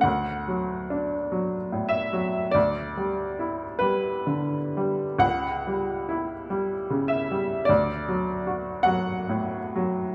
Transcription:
X:1
M:4/4
L:1/8
Q:1/4=48
K:D
V:1 name="Upright piano"
f3 e d2 B2 | f3 e d2 f2 |]
V:2 name="Upright piano" clef=bass
(3D,, F, D (3F, A,, F, (3D,, G, E (3G, D, G, | (3C,, G, E (3G, C, G, (3D,, F, F (3F, A,, F, |]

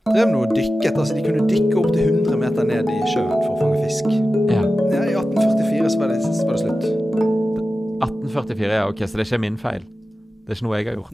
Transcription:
X:1
M:12/8
L:1/8
Q:3/8=136
K:A
V:1 name="Kalimba"
e c3 z d2 B A2 G2 | B G3 z A2 g f2 e2 | A3 z2 G2 d c2 B2 | e3 z2 d2 c B2 A2- |
A z8 z3 | z12 |]
V:2 name="Kalimba"
A,2 z E2 z D,2 z A,2 z | E,2 z B,2 z B,2 z F2 z | D,2 z A,2 z F,2 z C2 z | A,2 z E2 z E,2 z B,2 z |
[A,Aa]12- | [A,Aa]12 |]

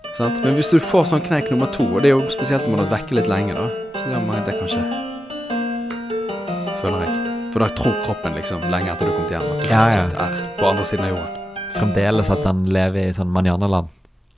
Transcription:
X:1
M:4/4
L:1/16
Q:1/4=77
K:Eb
V:1 name="Harpsichord"
d c d e f4 e2 d2 c2 B2 | =A4 c2 e2 d4 c2 B A | B e d2 c B2 d c e2 d c G A2 | B c d2 c B c d e f2 g e4 |]
V:2 name="Harpsichord" clef=bass
z B, =A,2 G, F,2 A, G, B,2 A, G, D, E,2 | F, G, =A,2 G, F, G, A, B, C2 D B,4 | G, F, G, A, B,4 A,2 G,2 F,2 E,2 | D,4 F,2 A,2 G,4 F,2 E, D, |]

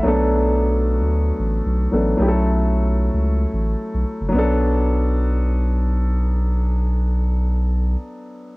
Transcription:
X:1
M:4/4
L:1/16
Q:1/4=112
K:Bm
V:1 name="Grand piano"
[F,A,B,DA]12- [F,A,B,DA]2 [F,A,B,DA]2 | [F,A,CEGA]16 | [F,B,DA]16- | [F,B,DA]16 |]
V:2 name="Sub bass" clef=bass
B,,,6- B,,, D,,3 A,,,2 B,,,2 A,,,2 | B,,,6- B,,, C,,3 A,,,2 z B,,, z F,,, | B,,,16- | B,,,16 |]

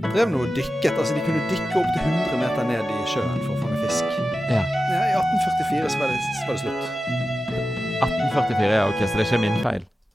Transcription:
X:1
M:7/8
L:1/16
Q:1/4=109
K:A
V:1 name="Violin"
z2 B2 c4 e4 f2 | e3 d c8 d2- | d3 e3 f8 | g4 e8 e2- |
e3 f3 g8 |]
V:2 name="Vibraphone"
z12 z2 | z12 z2 | z12 z2 | z12 A2- |
A3 A3 B8 |]
V:3 name="Tonewheel organ"
[A,EBc]2 z4 [A,EBc]6 z2 | [D,DFc]6 [D,DFc]2 z6 | [E,B,Ge]2 z12 | [C,CGe]2 z4 [C,CGB]2 z6 |
z4 [A,EBc]2 z2 [A,EBc]6 |]
V:4 name="Upright bass" clef=bass
A,,, z E,, F,,,6 A,,,4 E,, | D,, z D,, D,,2 z4 B,, C,,2 D,,2 | E,, z B,,, C,,6 E,,4 B,,, | C,, z C,, C,,2 z4 B,, B,,,2 B,,,2 |
A,,, z E,, F,,,6 A,,,4 C,, |]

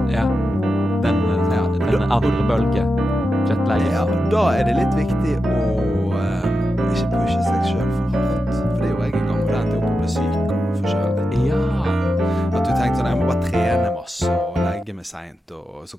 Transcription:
X:1
M:4/4
L:1/16
Q:1/4=178
K:F
V:1 name="Vibraphone"
z16 | z16 | z12 z2 c2 | e2 e2 f4 g2 e4 z2 |
^d2 _d2 =B6 z4 d2 | e2 e2 f4 g2 e4 z2 | d2 ^c2 d6 z4 =c2 | e2 e2 _g4 ^g2 e4 z2 |
d2 c2 B6 z4 c2 | e2 e2 f2 g4 d4 z2 | [cef]2 [cef]2 z4 [cef]2 z2 [cef]2 z2 |]
V:2 name="Grand piano"
z3 [E,B,D]3 z [E,B,D]3 z2 [E,B,D]3 z | [G,A,D]4 z [G,A,D]3 z2 [G,A,D]3 z [G,A,D]2 | z3 [E,B,D]3 z [E,B,D]3 z2 [E,B,D]3 z | [E,G,A,D]3 z [E,G,A,F]3 z [E,G,A,D]3 z [E,G,A,D]3 z |
[^E,A,^D]3 z [E,A,D]3 z [E,A,D]3 z [E,A,D]3 z | [G,CD]3 z [G,CD]3 z [G,CD]3 z [G,CD]3 z | [A,^CD]3 z [A,CD]3 z [_A,=CDG]3 z [A,CDG]3 z | [=B,^C^D^G]3 z [B,CDG]3 z [B,CDG]3 z [B,CDG]3 z |
[B,FA]3 z [B,FA]3 z [DEB]3 z [DEB]3 z | [DEGA]3 z [DEGA]3 z [DEGA]3 z [DEGA]3 z | [EFA]2 [EFA]2 z4 [EFA]2 z2 [EFA]2 z2 |]
V:3 name="Trombone" clef=bass
B,2 C2 A,2 _G,2 =G,2 B,2 D2 A2- | A8 z4 A,2 B,2- | B,4 D2 C4 C4 E,2 | G,2 G,2 A,4 C2 G,4 z2 |
^F,2 ^E,2 ^D,6 z4 E,2 | G,2 G,2 B,4 B,2 G,4 z2 | ^F,2 E,2 F,4 z6 E,2 | ^G,2 G,2 A,4 =B,2 G,4 z2 |
F,2 E,2 D,6 z4 E,2 | G,2 G,2 A,2 C4 F,4 z2 | F,2 F,2 z4 F,2 z2 F,2 z2 |]
V:4 name="Fingered electric bass" clef=bass
C,,6 G,,6 F,,4- | F,,6 C,,6 C,,4- | C,,6 G,,6 F,,4- | F,,6 C,,6 =B,,,4- |
=B,,,6 ^F,,4 B,,,2 _B,,,4- | B,,,6 F,,6 =B,,,4- | =B,,,6 _B,,,4 B,,,2 A,,,4- | A,,,6 E,,6 G,,4- |
G,,6 C,,6 F,,4- | F,,6 C,,6 F,,4 | F,,2 F,,2 z4 F,,2 z2 F,,2 z2 |]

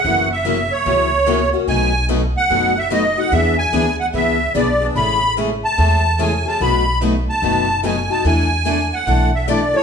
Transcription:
X:1
M:4/4
L:1/16
Q:"Swing" 1/4=146
K:Bdor
V:1 name="Accordion"
f2 e4 c8 z2 | g4 z2 f4 e2 ^d2 f2 | e2 g4 f2 e4 d3 z | b4 z2 a6 g2 a2 |
b4 z2 a6 g2 a2 | g6 f4 e2 d2 c2 |]
V:2 name="Steel-string acoustic guitar"
[F,CE^A]2 z2 [F,CEA]2 z2 [F,CEA]2 z2 [F,CEA]2 z2 | [B,,F,A,^DFB]2 z2 [B,,F,A,DFB]2 z2 [B,,F,A,DFB]2 z2 [B,,F,A,DFB]2 z2 | [E,B,DGB]2 z2 [E,B,DGB]2 z2 [E,B,DGB]2 z2 [E,B,DGB]2 z2 | [E,G,CEA]2 z2 [E,G,CEA]2 z2 [E,G,CEA]2 z2 [E,G,CEA]2 z2 |
[B,,F,A,^DFB]2 z2 [B,,F,A,DFB]2 z2 [B,,F,A,DFB]2 z2 [B,,F,A,DFB]2 z2 | [E,A,DEA]2 z2 [E,A,DEA]2 z2 [E,A,DEA]2 z2 [E,A,DEA]2 z2 |]
V:3 name="Steel-string acoustic guitar"
[C,E,^A,CF]2 z2 [C,E,A,CF]2 z2 [C,E,A,CF]2 z2 [C,E,A,CF]2 [A,CF]2 | [B,,F,A,^DF]2 z2 [B,,F,A,DF]2 z2 [B,,F,A,DF]2 z2 [B,,F,A,DF]2 [A,DF]2 | [E,B,DG]2 z2 [E,B,DG]2 z2 [E,B,DG]2 z2 [E,B,DG]2 [B,DG]2 | [C,E,A,CG]2 z2 [C,E,A,CG]2 z2 [C,E,A,CG]2 z2 [C,E,A,CG]2 [A,CG]2 |
[B,,F,A,^DF]2 z2 [B,,F,A,DF]2 z2 [B,,F,A,DF]2 z2 [B,,F,A,DF]2 [A,DF]2 | [E,A,DEA]2 z2 [E,A,DEA]2 z2 [E,A,DEA]2 z2 [E,A,DEA]2 [DEA]2 |]
V:4 name="Upright bass" clef=bass
F,,,8 C,,8 | B,,,8 F,,,8 | E,,4 D,,4 C,,4 B,,,4 | A,,,8 E,,8 |
B,,,8 F,,,8 | E,,8 B,,,8 |]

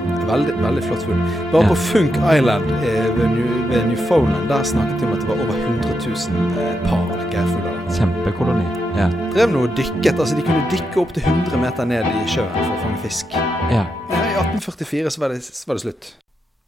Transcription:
X:1
M:4/4
L:1/8
Q:1/4=115
K:Ephr
V:1 name="Felt piano"
[Cc]3 e4- e- | e z4 z c2- | c4 z B3- | B d2 f4- f |
g6 z2 | z4 [Gg]4 | [Aa]4 b4 |]
V:2 name="Violin section"
z8 | z8 | z8 | z8 |
z8 | G B, z G B, z G B, | G B, z G B, z G B, |]
V:3 name="Violin section"
z8 | z8 | z8 | z8 |
z8 | E G, z E G, z E G, | E G, z E G, z E G, |]
V:4 name="Viola section"
[A,F] [A,F] [A,F] [A,F] [A,F] [A,F] [A,F] [A,F] | [A,F] [A,F] [A,F] [A,F] [A,F] [A,F] [A,F] [A,F] | [A,F] [A,F] [A,F] [A,F] [A,F] [A,F] [A,F] [A,F] | [A,F] [A,F] [A,F] [A,F] [A,F] [A,F] [A,F] [A,F] |
[A,F] [A,F] [A,F] [A,F] [A,F] [A,F] [A,F] [A,F] | B, B, z B, B, z B, B, | B, B, z B, B, z B, B, |]
V:5 name="Cello section" clef=bass
F,,2 F,,2 F,,2 F,,2 | D,,2 D,,2 D,,2 D,,2 | D,,2 D,,2 D,,2 D,,2 | F,,2 F,,2 F,,2 F,,2 |
F,,2 F,,2 F,,2 F,,2 | E,, E,, z E,, E,, z E,, E,, | E,, E,, z E,, E,, z E,, E,, |]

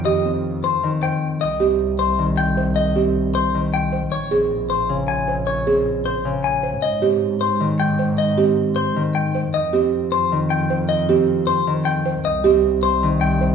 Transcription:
X:1
M:7/8
L:1/8
Q:1/4=155
K:Cphr
V:1 name="Clean electric guitar"
e z2 c z g z | e z2 c z g z | e z2 c z g z | d z2 c z a z |
d z2 c z a z | e z2 c z g z | e z2 c z g z | e z2 c z g z |
e z2 c z g z | e z2 c z g z |]
V:2 name="Marimba"
G z4 c z | z G z4 c | z G z4 c | z A z4 c |
z A z4 c | z G z4 c | z G z4 c | z G z4 c |
z G z4 c | z G z4 c |]
V:3 name="Harp" clef=bass
[E,C] C3 E,3 | z C3 E,3- | E, C3 E,3 | z C3 D,3- |
D, C3 D,3 | z C3 E,3- | E, C3 E,3 | z C3 E,3- |
E, C3 E,3 | z C3 E,3 |]
V:4 name="Double bass" clef=bass
F,,6- F,, | C,,6- C,,- | C,,6- C,, | B,,,6- B,,,- |
B,,,6- B,,, | A,,6- A,,- | A,,6- A,, | F,,6- F,,- |
F,,6- F,, | C,,6- C,, |]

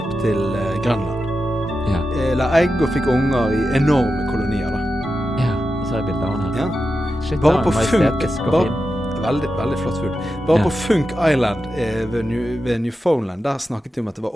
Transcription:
X:1
M:3/4
L:1/8
Q:1/4=71
K:Bm
V:1 name="Pipe organ"
[cac']2 [Aea] [cc'] [dad']2 | [ge'g']3 [ff']3 | [ec'e']3 [ee'] [fd'f'] z | [ec'e']2 [dbd']2 [c^ac']2 |
[Bfb]4 z2 |]
V:2 name="Pipe organ" clef=bass
[A,,,A,,A,EG]4 [D,,,D,,A,DF]2 | [E,,,E,,G,B,G]6 | [A,,,A,,A,CG]4 [D,,,D,,A,DF]2 | [E,,,E,,G,CG]2 [F,,,F,,F,B,B]2 [F,,,F,,F,C^A]2 |
[B,,,B,,F,D]6 |]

